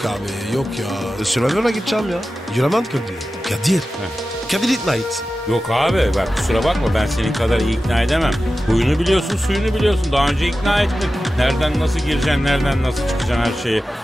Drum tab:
HH |xxoxxxoxx-oxxxox|xxoxxxoxx-oxxxox|xxoxxxox--------|xxoxx-oxxxoxxxox|
CP |------------x---|------------x---|----------------|----x----x--x---|
SD |-r--r--r--r--r--|r--r--r--r--r--r|--r--r----------|----r------r----|
T2 |-----o----------|-----o-----o----|-----o-o--------|-------o---o----|
BD |o---o---o---o---|o---o---o---o---|o---o-----------|o---o---o---o---|

HH |xxoxx-oxxxoxxxox|xxoxx-oxxxoxxxox|xxoxx-oxxxoxxxox|
CP |----x-------xx--|----x----x--x---|----x-------xx--|
SD |--r------r------|r------r------r-|-----r------r---|
T2 |-----o-o--------|-------o---o----|-----o-o--------|
BD |o---o---o---o---|o---o---o---o---|o---o---o---o---|